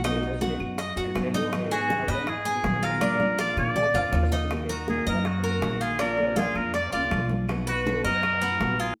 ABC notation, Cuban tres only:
X:1
M:4/4
L:1/8
Q:1/4=161
K:Ebm
V:1 name="Cuban tres"
^D2 ^F2 ^d F2 D- | ^D A2 e2 A2 F | =D2 F2 =d F2 E | z B2 e2 B2 F |
=D2 F2 =d F2 z | z =B2 ^d2 =B,2 F |]